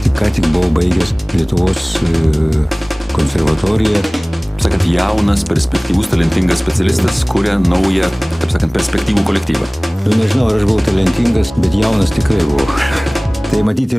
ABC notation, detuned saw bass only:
X:1
M:4/4
L:1/16
Q:1/4=158
K:C#m
V:1 name="Detuned saw bass" clef=bass
C,,3 G,,,3 C,,4 G,,,6 | C,,3 G,,,3 C,,4 G,,,6 | C,,3 G,,,3 C,,2 E,,6 G,,,2 | E,,3 B,,,3 E,,4 B,,,6 |
E,,3 B,,,3 E,,4 B,,,6 | E,,3 B,,,3 E,,4 B,,,6 | E,,3 B,,,3 E,,2 =G,,6 B,,,2 | C,,3 G,,,3 C,,4 G,,,6 |
C,,3 G,,,3 C,,4 G,,,6 |]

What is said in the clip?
tik ką tik buvau baigęs Lietuvos e, konservatoriją sakant, jaunas, perspektyvus, talentingas specialistas kuria naują, kaip sakant, perspektyvų kolektyvą. Nu, nežinau, ar aš buvau talentingas, bet jaunas tikrai buvau. tai matyti